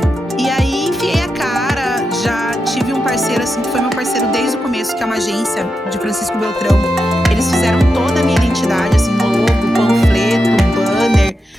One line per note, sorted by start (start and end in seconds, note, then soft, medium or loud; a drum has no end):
0.00 2.23 A#2 medium
0.00 2.21 F3 medium
0.00 0.16 D4 medium
0.00 2.23 D4 medium
0.00 4.43 G4 medium
0.00 kick medium
0.00 closed hi-hat soft
0.00 riser medium
0.16 0.30 A#4 medium
0.16 closed hi-hat soft
0.30 0.44 G4 medium
0.30 closed hi-hat medium
0.44 0.58 G5 medium
0.44 closed hi-hat soft
0.58 0.66 A#4 medium
0.58 kick loud
0.58 closed hi-hat soft
0.72 0.85 G4 medium
0.72 closed hi-hat soft
0.86 0.94 F4 medium
0.86 closed hi-hat medium
1.00 1.08 A#4 medium
1.00 closed hi-hat soft
1.14 1.27 D4 medium
1.14 kick loud
1.14 closed hi-hat soft
1.28 1.41 A#4 medium
1.28 closed hi-hat soft
1.42 1.55 G4 medium
1.42 closed hi-hat medium
1.56 1.69 G5 medium
1.56 closed hi-hat soft
1.70 1.78 A#4 medium
1.70 finger snap medium
1.70 kick medium
1.70 closed hi-hat soft
1.83 1.97 G4 loud
1.83 closed hi-hat soft
1.97 2.05 F4 medium
1.97 closed hi-hat medium
2.11 2.19 A#4 medium
2.11 closed hi-hat soft
2.25 4.45 A2 medium
2.25 4.45 E3 medium
2.25 4.45 D4 medium
2.25 2.39 D4 medium
2.25 kick loud
2.25 closed hi-hat soft
2.39 2.52 A4 medium
2.39 closed hi-hat soft
2.53 2.66 G4 medium
2.53 closed hi-hat medium
2.67 2.80 G5 medium
2.67 closed hi-hat soft
2.80 2.89 A4 medium
2.80 kick loud
2.80 closed hi-hat soft
2.94 3.08 G4 medium
2.94 closed hi-hat soft
3.08 3.16 E4 medium
3.08 closed hi-hat medium
3.22 3.30 A4 loud
3.22 closed hi-hat soft
3.36 3.50 D4 medium
3.36 kick loud
3.36 closed hi-hat soft
3.50 3.63 A4 medium
3.50 closed hi-hat soft
3.64 3.77 G4 medium
3.64 closed hi-hat medium
3.78 3.91 G5 loud
3.78 closed hi-hat soft
3.92 4.00 A4 medium
3.92 finger snap medium
3.92 kick loud
3.92 closed hi-hat soft
4.06 4.19 G4 loud
4.06 closed hi-hat soft
4.19 4.27 E4 medium
4.19 closed hi-hat medium
4.33 4.41 A4 medium
4.33 closed hi-hat soft
4.47 4.60 C4 loud
4.61 4.74 A4 medium
4.75 4.88 F4 medium
4.89 5.02 F5 loud
5.03 5.11 A4 medium
5.17 5.30 F4 loud
5.31 5.39 D4 medium
5.45 5.53 A4 loud
5.59 5.72 C4 medium
5.59 swell medium
5.72 5.86 A4 medium
5.86 6.00 C5 medium
6.00 6.13 F4 medium
6.14 6.22 F4 medium
6.28 6.41 A4 medium
6.42 6.55 F4 medium
6.42 7.55 C5 loud
6.56 6.69 C5 medium
6.70 8.89 F2 loud
6.70 8.90 F3 medium
6.70 6.83 C4 medium
6.70 8.90 C4 medium
6.70 8.90 A4 medium
6.70 kick loud
6.70 closed hi-hat soft
6.83 6.97 C5 medium
6.83 closed hi-hat soft
6.97 7.05 A4 medium
6.97 closed hi-hat medium
6.97 low woodblock medium
7.11 7.24 E4 medium
7.11 closed hi-hat soft
7.25 7.38 F5 medium
7.25 finger snap loud
7.25 kick loud
7.25 closed hi-hat soft
7.39 7.52 C4 medium
7.39 closed hi-hat soft
7.53 7.66 F4 medium
7.53 7.82 E5 loud
7.53 closed hi-hat medium
7.53 low woodblock medium
7.67 7.75 A4 loud
7.67 closed hi-hat soft
7.81 7.94 C4 medium
7.81 8.38 D5 loud
7.81 kick loud
7.81 closed hi-hat soft
7.95 8.08 C5 medium
7.95 closed hi-hat soft
8.08 8.17 A4 medium
8.08 closed hi-hat medium
8.22 8.36 E4 medium
8.22 closed hi-hat soft
8.36 8.64 C5 medium
8.36 8.49 F5 medium
8.36 finger snap loud
8.36 kick loud
8.36 closed hi-hat soft
8.50 8.63 C4 loud
8.50 closed hi-hat soft
8.64 8.77 F4 medium
8.64 9.76 D5 loud
8.64 closed hi-hat medium
8.78 8.86 A4 loud
8.78 closed hi-hat soft
8.92 11.11 A#2 loud
8.92 11.12 A#3 medium
8.92 9.05 D4 medium
8.92 11.29 D4 medium
8.92 11.29 G4 medium
8.92 kick loud
8.92 closed hi-hat soft
9.06 9.19 D5 medium
9.06 closed hi-hat soft
9.20 9.28 A#4 medium
9.20 closed hi-hat medium
9.20 low woodblock medium
9.33 9.47 F4 medium
9.33 closed hi-hat soft
9.47 9.61 G5 medium
9.47 finger snap loud
9.47 kick loud
9.47 closed hi-hat soft
9.61 9.75 D4 medium
9.61 closed hi-hat soft
9.75 9.88 G4 medium
9.75 10.04 F5 loud
9.75 closed hi-hat medium
9.75 low woodblock medium
9.89 9.97 A#4 loud
9.89 closed hi-hat soft
10.03 10.16 D4 medium
10.03 10.60 E5 loud
10.03 kick loud
10.03 closed hi-hat soft
10.17 10.30 D5 medium
10.17 closed hi-hat soft
10.31 10.39 A#4 medium
10.31 closed hi-hat medium
10.45 10.58 F4 medium
10.45 closed hi-hat soft
10.58 10.88 D5 loud
10.58 10.72 G5 medium
10.58 finger snap loud
10.58 kick loud
10.58 closed hi-hat soft
10.72 10.86 D4 loud
10.72 closed hi-hat soft
10.86 11.00 G4 medium
10.86 11.29 G5 loud
10.86 closed hi-hat medium
11.00 11.08 A#4 loud
11.00 closed hi-hat soft
11.14 11.29 A2 medium
11.14 11.29 A3 medium
11.14 11.27 D4 medium
11.14 kick loud
11.14 closed hi-hat soft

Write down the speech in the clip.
E aí enfiei a cara, já tive um parceiro assim que foi meu parceiro desde o começo, que é uma agência de Francisco Beltrão. Eles fizeram toda a minha identidade, assim, logo, panfleto, banner,